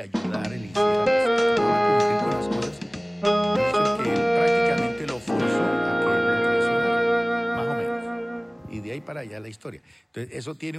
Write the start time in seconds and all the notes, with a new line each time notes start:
0.14 snare
0.24 high tom
0.34 mid tom
0.44 A#1, ride
0.75 G#3 G#4, hi-hat pedal, ride
0.94 ride
1.06 C#2 C4 C5, ride
1.25 A#3 A#4
1.38 cross-stick, hi-hat pedal, ride
1.56 F3 G#3 A#3 D#4 G#4, kick, ride
1.69 A#1
2.00 hi-hat pedal, ride
2.19 G#3 C4 F4 A#4, ride
2.31 C#2, ride
2.50 snare
2.62 cross-stick, hi-hat pedal, ride
2.81 C2, ride
2.93 F2, ride
3.23 G#3 G#4, hi-hat pedal, ride
3.44 ride
3.55 C#2 C4 C5, ride
3.73 G#3 G#4
3.85 cross-stick, hi-hat pedal, ride
3.96 A3 A4
4.04 F2 D#3 G#3 A#3 C#4 G4 A#4, ride
4.16 F2, ride
4.47 hi-hat pedal, ride
4.66 ride
4.78 C#2, ride
5.08 cross-stick, hi-hat pedal, ride
5.27 C2 A#2 D#3 G#3 C#4 G4, ride
5.33 F3
5.38 A#1 A#3 C4 A#4, kick, crash
5.43 C#4
5.48 D#4
5.53 G#4
5.59 cymbal swell
5.72 C5
5.79 D#5
5.87 G5
5.96 A#5
6.06 C#6
6.17 F6
6.28 G#6
6.41 C7